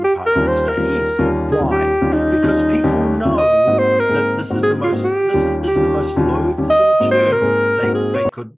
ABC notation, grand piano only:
X:1
M:4/4
L:1/16
Q:1/4=144
K:Ebmix
V:1 name="Grand piano"
z3 [E,,G,DF]3 z [E,,G,DF]3 z [E,,G,DF]3 z [E,,G,DF]- | [E,,G,DF]2 z [E,,G,DF]3 z [E,,G,DF]3 z [E,,G,DG]3 z [E,,G,DF] | z3 [A,,B,C_G]3 z [A,,B,CA]3 z [A,,B,CG]3 z [A,,B,CG] | z3 [E,,G,DF]3 z [E,,G,DF]3 z [E,,G,DF]3 z [E,,G,DG] |
z3 [A,,B,C_G]3 z [A,,B,CA]3 z [A,,B,CG]3 z [A,,B,CG] |]